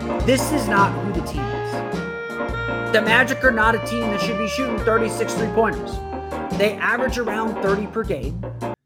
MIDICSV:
0, 0, Header, 1, 8, 480
1, 0, Start_track
1, 0, Tempo, 574713
1, 1119, Time_signature, 4, 2, 24, 8
1, 7300, End_track
2, 0, Start_track
2, 0, Title_t, "Tenor saxophone"
2, 0, Program_c, 0, 66
2, 1146, Note_on_c, 0, 68, 86
2, 1631, Note_on_c, 0, 70, 94
2, 1643, Note_off_c, 0, 68, 0
2, 2094, Note_off_c, 0, 70, 0
2, 2113, Note_on_c, 0, 70, 98
2, 2592, Note_on_c, 0, 74, 93
2, 2605, Note_off_c, 0, 70, 0
2, 2892, Note_off_c, 0, 74, 0
2, 2899, Note_on_c, 0, 74, 109
2, 4010, Note_on_c, 0, 70, 95
2, 4023, Note_off_c, 0, 74, 0
2, 4236, Note_off_c, 0, 70, 0
2, 4241, Note_on_c, 0, 69, 59
2, 4325, Note_on_c, 0, 70, 84
2, 4338, Note_off_c, 0, 69, 0
2, 4482, Note_on_c, 0, 68, 80
2, 4495, Note_off_c, 0, 70, 0
2, 4806, Note_on_c, 0, 67, 80
2, 4819, Note_off_c, 0, 68, 0
2, 5925, Note_off_c, 0, 67, 0
2, 7300, End_track
3, 0, Start_track
3, 0, Title_t, "Tonewheel organ"
3, 0, Program_c, 1, 16
3, 0, Note_on_c, 1, 68, 93
3, 4, Note_on_c, 1, 56, 89
3, 5, Note_on_c, 1, 58, 82
3, 12, Note_on_c, 1, 62, 80
3, 13, Note_on_c, 1, 65, 99
3, 148, Note_off_c, 1, 56, 0
3, 148, Note_off_c, 1, 58, 0
3, 152, Note_off_c, 1, 62, 0
3, 152, Note_off_c, 1, 65, 0
3, 316, Note_off_c, 1, 68, 0
3, 334, Note_on_c, 1, 61, 99
3, 341, Note_on_c, 1, 65, 115
3, 943, Note_off_c, 1, 65, 0
3, 949, Note_on_c, 1, 56, 83
3, 949, Note_on_c, 1, 58, 72
3, 951, Note_on_c, 1, 62, 76
3, 953, Note_on_c, 1, 65, 87
3, 1092, Note_off_c, 1, 61, 0
3, 1099, Note_off_c, 1, 56, 0
3, 1099, Note_off_c, 1, 58, 0
3, 1100, Note_off_c, 1, 62, 0
3, 1101, Note_off_c, 1, 65, 0
3, 1912, Note_on_c, 1, 58, 51
3, 1915, Note_on_c, 1, 56, 58
3, 1915, Note_on_c, 1, 62, 49
3, 1915, Note_on_c, 1, 65, 53
3, 1918, Note_on_c, 1, 68, 65
3, 2060, Note_off_c, 1, 58, 0
3, 2061, Note_off_c, 1, 56, 0
3, 2061, Note_off_c, 1, 62, 0
3, 2061, Note_off_c, 1, 65, 0
3, 2062, Note_off_c, 1, 68, 0
3, 2876, Note_on_c, 1, 65, 67
3, 2877, Note_on_c, 1, 56, 77
3, 2878, Note_on_c, 1, 62, 65
3, 2879, Note_on_c, 1, 58, 68
3, 2887, Note_on_c, 1, 70, 84
3, 3021, Note_off_c, 1, 65, 0
3, 3022, Note_off_c, 1, 56, 0
3, 3022, Note_off_c, 1, 62, 0
3, 3023, Note_off_c, 1, 58, 0
3, 3027, Note_off_c, 1, 70, 0
3, 3832, Note_on_c, 1, 56, 62
3, 3832, Note_on_c, 1, 62, 62
3, 3832, Note_on_c, 1, 65, 62
3, 3836, Note_on_c, 1, 58, 61
3, 3839, Note_on_c, 1, 68, 72
3, 3979, Note_off_c, 1, 62, 0
3, 3980, Note_off_c, 1, 56, 0
3, 3980, Note_off_c, 1, 65, 0
3, 3982, Note_off_c, 1, 58, 0
3, 3983, Note_off_c, 1, 68, 0
3, 4793, Note_on_c, 1, 55, 74
3, 4795, Note_on_c, 1, 61, 65
3, 4801, Note_on_c, 1, 58, 66
3, 4804, Note_on_c, 1, 63, 66
3, 4806, Note_on_c, 1, 65, 78
3, 4940, Note_off_c, 1, 55, 0
3, 4942, Note_off_c, 1, 61, 0
3, 4944, Note_off_c, 1, 58, 0
3, 4946, Note_off_c, 1, 63, 0
3, 4947, Note_off_c, 1, 65, 0
3, 5430, Note_on_c, 1, 55, 59
3, 5433, Note_on_c, 1, 61, 53
3, 5434, Note_on_c, 1, 58, 57
3, 5438, Note_on_c, 1, 63, 53
3, 5442, Note_on_c, 1, 67, 64
3, 5721, Note_off_c, 1, 55, 0
3, 5722, Note_off_c, 1, 61, 0
3, 5723, Note_off_c, 1, 58, 0
3, 5725, Note_off_c, 1, 63, 0
3, 5727, Note_off_c, 1, 67, 0
3, 6227, Note_on_c, 1, 55, 65
3, 6228, Note_on_c, 1, 58, 59
3, 6232, Note_on_c, 1, 63, 59
3, 6235, Note_on_c, 1, 70, 75
3, 6236, Note_on_c, 1, 61, 63
3, 6379, Note_off_c, 1, 55, 0
3, 6380, Note_off_c, 1, 58, 0
3, 6382, Note_off_c, 1, 63, 0
3, 6383, Note_off_c, 1, 61, 0
3, 6383, Note_off_c, 1, 70, 0
3, 7300, End_track
4, 0, Start_track
4, 0, Title_t, "Horn section"
4, 0, Program_c, 2, 61
4, 644, Note_on_c, 2, 50, 78
4, 644, Note_on_c, 2, 58, 79
4, 646, Note_on_c, 2, 68, 95
4, 1121, Note_off_c, 2, 50, 0
4, 1121, Note_off_c, 2, 58, 0
4, 1122, Note_off_c, 2, 68, 0
4, 7300, End_track
5, 0, Start_track
5, 0, Title_t, "Clean electric guitar"
5, 0, Program_c, 3, 27
5, 80, Note_on_c, 3, 62, 80
5, 83, Note_on_c, 3, 56, 78
5, 87, Note_on_c, 3, 53, 72
5, 90, Note_on_c, 3, 46, 69
5, 151, Note_off_c, 3, 46, 0
5, 154, Note_off_c, 3, 53, 0
5, 156, Note_off_c, 3, 56, 0
5, 158, Note_off_c, 3, 62, 0
5, 322, Note_on_c, 3, 62, 95
5, 324, Note_on_c, 3, 56, 90
5, 327, Note_on_c, 3, 53, 80
5, 328, Note_on_c, 3, 46, 71
5, 504, Note_off_c, 3, 62, 0
5, 505, Note_off_c, 3, 56, 0
5, 507, Note_off_c, 3, 46, 0
5, 507, Note_off_c, 3, 53, 0
5, 554, Note_on_c, 3, 62, 88
5, 556, Note_on_c, 3, 56, 89
5, 561, Note_on_c, 3, 53, 79
5, 563, Note_on_c, 3, 46, 64
5, 685, Note_off_c, 3, 62, 0
5, 686, Note_off_c, 3, 56, 0
5, 689, Note_off_c, 3, 53, 0
5, 690, Note_off_c, 3, 46, 0
5, 1440, Note_on_c, 3, 46, 69
5, 1445, Note_on_c, 3, 53, 76
5, 1448, Note_on_c, 3, 56, 83
5, 1450, Note_on_c, 3, 62, 87
5, 1543, Note_off_c, 3, 46, 0
5, 1546, Note_off_c, 3, 53, 0
5, 1547, Note_off_c, 3, 56, 0
5, 1548, Note_off_c, 3, 62, 0
5, 2001, Note_on_c, 3, 62, 76
5, 2003, Note_on_c, 3, 56, 68
5, 2008, Note_on_c, 3, 53, 72
5, 2011, Note_on_c, 3, 46, 58
5, 2068, Note_off_c, 3, 46, 0
5, 2070, Note_off_c, 3, 53, 0
5, 2073, Note_off_c, 3, 56, 0
5, 2080, Note_off_c, 3, 62, 0
5, 2238, Note_on_c, 3, 62, 77
5, 2243, Note_on_c, 3, 56, 72
5, 2245, Note_on_c, 3, 53, 63
5, 2248, Note_on_c, 3, 46, 59
5, 2420, Note_off_c, 3, 62, 0
5, 2423, Note_off_c, 3, 53, 0
5, 2423, Note_off_c, 3, 56, 0
5, 2425, Note_off_c, 3, 46, 0
5, 2483, Note_on_c, 3, 62, 69
5, 2486, Note_on_c, 3, 56, 63
5, 2490, Note_on_c, 3, 53, 64
5, 2493, Note_on_c, 3, 46, 61
5, 2608, Note_off_c, 3, 62, 0
5, 2610, Note_off_c, 3, 56, 0
5, 2611, Note_off_c, 3, 53, 0
5, 2613, Note_off_c, 3, 46, 0
5, 3355, Note_on_c, 3, 46, 78
5, 3361, Note_on_c, 3, 53, 86
5, 3363, Note_on_c, 3, 56, 79
5, 3369, Note_on_c, 3, 62, 93
5, 3460, Note_off_c, 3, 46, 0
5, 3463, Note_off_c, 3, 53, 0
5, 3464, Note_off_c, 3, 56, 0
5, 3467, Note_off_c, 3, 62, 0
5, 3912, Note_on_c, 3, 62, 69
5, 3917, Note_on_c, 3, 56, 73
5, 3920, Note_on_c, 3, 53, 61
5, 3923, Note_on_c, 3, 46, 52
5, 3982, Note_off_c, 3, 46, 0
5, 3986, Note_off_c, 3, 53, 0
5, 3988, Note_off_c, 3, 62, 0
5, 3989, Note_off_c, 3, 56, 0
5, 4148, Note_on_c, 3, 62, 79
5, 4151, Note_on_c, 3, 56, 75
5, 4154, Note_on_c, 3, 53, 71
5, 4159, Note_on_c, 3, 46, 69
5, 4336, Note_off_c, 3, 62, 0
5, 4337, Note_off_c, 3, 56, 0
5, 4338, Note_off_c, 3, 53, 0
5, 4341, Note_off_c, 3, 46, 0
5, 4384, Note_on_c, 3, 62, 70
5, 4388, Note_on_c, 3, 56, 65
5, 4390, Note_on_c, 3, 53, 64
5, 4392, Note_on_c, 3, 46, 63
5, 4519, Note_off_c, 3, 62, 0
5, 4521, Note_off_c, 3, 56, 0
5, 4522, Note_off_c, 3, 53, 0
5, 4523, Note_off_c, 3, 46, 0
5, 5275, Note_on_c, 3, 51, 74
5, 5280, Note_on_c, 3, 61, 82
5, 5281, Note_on_c, 3, 58, 80
5, 5284, Note_on_c, 3, 67, 82
5, 5381, Note_off_c, 3, 51, 0
5, 5384, Note_off_c, 3, 58, 0
5, 5384, Note_off_c, 3, 61, 0
5, 5386, Note_off_c, 3, 67, 0
5, 5834, Note_on_c, 3, 67, 73
5, 5836, Note_on_c, 3, 61, 67
5, 5841, Note_on_c, 3, 58, 63
5, 5845, Note_on_c, 3, 51, 60
5, 5909, Note_off_c, 3, 51, 0
5, 5909, Note_off_c, 3, 58, 0
5, 5913, Note_off_c, 3, 61, 0
5, 5915, Note_off_c, 3, 67, 0
5, 6071, Note_on_c, 3, 67, 88
5, 6076, Note_on_c, 3, 61, 69
5, 6080, Note_on_c, 3, 58, 71
5, 6083, Note_on_c, 3, 51, 71
5, 6259, Note_off_c, 3, 67, 0
5, 6261, Note_off_c, 3, 61, 0
5, 6263, Note_off_c, 3, 58, 0
5, 6264, Note_off_c, 3, 51, 0
5, 6312, Note_on_c, 3, 67, 79
5, 6315, Note_on_c, 3, 61, 74
5, 6319, Note_on_c, 3, 51, 60
5, 6319, Note_on_c, 3, 58, 70
5, 6445, Note_off_c, 3, 67, 0
5, 6446, Note_off_c, 3, 61, 0
5, 6448, Note_off_c, 3, 51, 0
5, 6448, Note_off_c, 3, 58, 0
5, 7197, Note_on_c, 3, 46, 69
5, 7201, Note_on_c, 3, 53, 76
5, 7205, Note_on_c, 3, 56, 83
5, 7209, Note_on_c, 3, 62, 87
5, 7300, Note_off_c, 3, 46, 0
5, 7300, Note_off_c, 3, 53, 0
5, 7300, Note_off_c, 3, 56, 0
5, 7300, Note_off_c, 3, 62, 0
5, 7300, End_track
6, 0, Start_track
6, 0, Title_t, "Upright bass"
6, 0, Program_c, 4, 32
6, 165, Note_on_c, 4, 34, 97
6, 537, Note_off_c, 4, 34, 0
6, 643, Note_on_c, 4, 34, 92
6, 889, Note_off_c, 4, 34, 0
6, 957, Note_on_c, 4, 38, 90
6, 1084, Note_off_c, 4, 38, 0
6, 1121, Note_on_c, 4, 34, 87
6, 1494, Note_off_c, 4, 34, 0
6, 1601, Note_on_c, 4, 38, 75
6, 1974, Note_off_c, 4, 38, 0
6, 2079, Note_on_c, 4, 34, 84
6, 2452, Note_off_c, 4, 34, 0
6, 2559, Note_on_c, 4, 34, 77
6, 2806, Note_off_c, 4, 34, 0
6, 2869, Note_on_c, 4, 38, 76
6, 2998, Note_off_c, 4, 38, 0
6, 3034, Note_on_c, 4, 34, 82
6, 3410, Note_off_c, 4, 34, 0
6, 3519, Note_on_c, 4, 38, 82
6, 3893, Note_off_c, 4, 38, 0
6, 3994, Note_on_c, 4, 34, 79
6, 4370, Note_off_c, 4, 34, 0
6, 4485, Note_on_c, 4, 34, 78
6, 4731, Note_off_c, 4, 34, 0
6, 4787, Note_on_c, 4, 38, 79
6, 4917, Note_off_c, 4, 38, 0
6, 4956, Note_on_c, 4, 39, 88
6, 5332, Note_off_c, 4, 39, 0
6, 5441, Note_on_c, 4, 43, 80
6, 5815, Note_off_c, 4, 43, 0
6, 5918, Note_on_c, 4, 39, 83
6, 6294, Note_off_c, 4, 39, 0
6, 6400, Note_on_c, 4, 39, 81
6, 6649, Note_off_c, 4, 39, 0
6, 6717, Note_on_c, 4, 36, 83
6, 6845, Note_off_c, 4, 36, 0
6, 6876, Note_on_c, 4, 34, 83
6, 7254, Note_off_c, 4, 34, 0
6, 7300, End_track
7, 0, Start_track
7, 0, Title_t, "Muted clean electric guitar strokes"
7, 161, Note_on_c, 9, 29, 53
7, 245, Note_off_c, 9, 29, 0
7, 804, Note_on_c, 9, 29, 49
7, 888, Note_off_c, 9, 29, 0
7, 1278, Note_on_c, 9, 29, 46
7, 1362, Note_off_c, 9, 29, 0
7, 1604, Note_on_c, 9, 29, 42
7, 1687, Note_off_c, 9, 29, 0
7, 2078, Note_on_c, 9, 29, 42
7, 2161, Note_off_c, 9, 29, 0
7, 2726, Note_on_c, 9, 29, 42
7, 2809, Note_off_c, 9, 29, 0
7, 3196, Note_on_c, 9, 29, 48
7, 3279, Note_off_c, 9, 29, 0
7, 3524, Note_on_c, 9, 29, 40
7, 3607, Note_off_c, 9, 29, 0
7, 3992, Note_on_c, 9, 29, 44
7, 4075, Note_off_c, 9, 29, 0
7, 4632, Note_on_c, 9, 29, 49
7, 4716, Note_off_c, 9, 29, 0
7, 5117, Note_on_c, 9, 29, 45
7, 5200, Note_off_c, 9, 29, 0
7, 5438, Note_on_c, 9, 29, 45
7, 5521, Note_off_c, 9, 29, 0
7, 5919, Note_on_c, 9, 29, 45
7, 6003, Note_off_c, 9, 29, 0
7, 6557, Note_on_c, 9, 29, 39
7, 6641, Note_off_c, 9, 29, 0
7, 7042, Note_on_c, 9, 29, 45
7, 7126, Note_off_c, 9, 29, 0
7, 7300, End_track
8, 0, Start_track
8, 0, Title_t, "Drums"
8, 2, Note_on_c, 9, 51, 68
8, 86, Note_off_c, 9, 51, 0
8, 162, Note_on_c, 9, 36, 118
8, 165, Note_on_c, 9, 51, 98
8, 246, Note_off_c, 9, 36, 0
8, 248, Note_off_c, 9, 51, 0
8, 479, Note_on_c, 9, 51, 68
8, 563, Note_off_c, 9, 51, 0
8, 638, Note_on_c, 9, 51, 86
8, 649, Note_on_c, 9, 38, 117
8, 721, Note_off_c, 9, 51, 0
8, 732, Note_off_c, 9, 38, 0
8, 953, Note_on_c, 9, 51, 66
8, 957, Note_on_c, 9, 36, 84
8, 964, Note_on_c, 9, 38, 34
8, 1037, Note_off_c, 9, 51, 0
8, 1040, Note_off_c, 9, 36, 0
8, 1048, Note_off_c, 9, 38, 0
8, 1120, Note_on_c, 9, 36, 99
8, 1121, Note_on_c, 9, 49, 83
8, 1203, Note_off_c, 9, 36, 0
8, 1205, Note_off_c, 9, 49, 0
8, 1436, Note_on_c, 9, 42, 52
8, 1519, Note_off_c, 9, 42, 0
8, 1601, Note_on_c, 9, 42, 71
8, 1612, Note_on_c, 9, 38, 90
8, 1685, Note_off_c, 9, 42, 0
8, 1695, Note_off_c, 9, 38, 0
8, 1918, Note_on_c, 9, 42, 50
8, 2001, Note_off_c, 9, 42, 0
8, 2074, Note_on_c, 9, 42, 73
8, 2077, Note_on_c, 9, 36, 103
8, 2158, Note_off_c, 9, 42, 0
8, 2161, Note_off_c, 9, 36, 0
8, 2390, Note_on_c, 9, 42, 52
8, 2473, Note_off_c, 9, 42, 0
8, 2551, Note_on_c, 9, 42, 75
8, 2562, Note_on_c, 9, 38, 94
8, 2635, Note_off_c, 9, 42, 0
8, 2645, Note_off_c, 9, 38, 0
8, 2864, Note_on_c, 9, 42, 55
8, 2870, Note_on_c, 9, 36, 73
8, 2948, Note_off_c, 9, 42, 0
8, 2954, Note_off_c, 9, 36, 0
8, 3026, Note_on_c, 9, 42, 66
8, 3032, Note_on_c, 9, 36, 91
8, 3109, Note_off_c, 9, 42, 0
8, 3115, Note_off_c, 9, 36, 0
8, 3346, Note_on_c, 9, 42, 55
8, 3430, Note_off_c, 9, 42, 0
8, 3508, Note_on_c, 9, 42, 78
8, 3519, Note_on_c, 9, 38, 94
8, 3592, Note_off_c, 9, 42, 0
8, 3602, Note_off_c, 9, 38, 0
8, 3831, Note_on_c, 9, 42, 58
8, 3915, Note_off_c, 9, 42, 0
8, 3988, Note_on_c, 9, 42, 84
8, 3992, Note_on_c, 9, 36, 102
8, 4072, Note_off_c, 9, 42, 0
8, 4076, Note_off_c, 9, 36, 0
8, 4308, Note_on_c, 9, 42, 61
8, 4391, Note_off_c, 9, 42, 0
8, 4468, Note_on_c, 9, 42, 81
8, 4478, Note_on_c, 9, 38, 100
8, 4551, Note_off_c, 9, 42, 0
8, 4562, Note_off_c, 9, 38, 0
8, 4779, Note_on_c, 9, 42, 60
8, 4788, Note_on_c, 9, 36, 72
8, 4790, Note_on_c, 9, 38, 30
8, 4863, Note_off_c, 9, 42, 0
8, 4871, Note_off_c, 9, 36, 0
8, 4874, Note_off_c, 9, 38, 0
8, 4947, Note_on_c, 9, 42, 74
8, 4952, Note_on_c, 9, 36, 89
8, 5031, Note_off_c, 9, 42, 0
8, 5035, Note_off_c, 9, 36, 0
8, 5268, Note_on_c, 9, 42, 54
8, 5351, Note_off_c, 9, 42, 0
8, 5429, Note_on_c, 9, 42, 79
8, 5440, Note_on_c, 9, 38, 97
8, 5513, Note_off_c, 9, 42, 0
8, 5524, Note_off_c, 9, 38, 0
8, 5751, Note_on_c, 9, 42, 52
8, 5834, Note_off_c, 9, 42, 0
8, 5916, Note_on_c, 9, 36, 101
8, 5918, Note_on_c, 9, 42, 79
8, 5999, Note_off_c, 9, 36, 0
8, 6002, Note_off_c, 9, 42, 0
8, 6240, Note_on_c, 9, 42, 52
8, 6324, Note_off_c, 9, 42, 0
8, 6395, Note_on_c, 9, 42, 73
8, 6405, Note_on_c, 9, 38, 107
8, 6478, Note_off_c, 9, 42, 0
8, 6489, Note_off_c, 9, 38, 0
8, 6714, Note_on_c, 9, 42, 56
8, 6715, Note_on_c, 9, 36, 73
8, 6798, Note_off_c, 9, 42, 0
8, 6799, Note_off_c, 9, 36, 0
8, 6874, Note_on_c, 9, 42, 70
8, 6876, Note_on_c, 9, 36, 98
8, 6957, Note_off_c, 9, 42, 0
8, 6960, Note_off_c, 9, 36, 0
8, 7188, Note_on_c, 9, 42, 53
8, 7271, Note_off_c, 9, 42, 0
8, 7300, End_track
0, 0, End_of_file